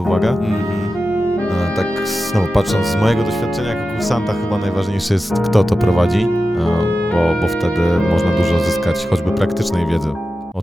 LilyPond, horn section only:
\new Staff \with { instrumentName = "Horn section" } { \time 6/8 \key f \minor \tempo 4. = 46 << { r8 ees'8 f'8 g'4. | bes'8 aes'8 f'8 ees'4 r8 | r8 f'8 f'8 aes'8 bes'4 | c''2 r4 | } \\ { r4. <c' ees'>4. | <des' f'>4. <aes bes>4. | r2 <ees' f'>4 | <e' g'>2 r4 | } >> }